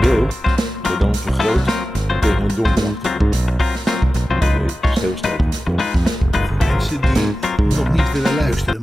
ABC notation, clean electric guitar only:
X:1
M:4/4
L:1/16
Q:"Swing 16ths" 1/4=110
K:Abmix
V:1 name="Clean electric guitar"
[G,CFB] z2 [G,CFc] z2 [G,CFB] z3 [G,CFB] z [G,CFB] z2 [G,CFc] | [G,CFB] z2 [G,CFc] z2 [G,CFB] z3 [G,CFB] z [G,CFB] z2 [G,CFc] | [A,EF_c] z2 [A,EFd] z2 [A,EFc] z3 [A,EFc] z3 [A,EFc] z | [G,CFB] z2 [G,CFc] z2 [G,CFB] z3 [G,CFB] z [G,CFB] z2 [G,CFc] |]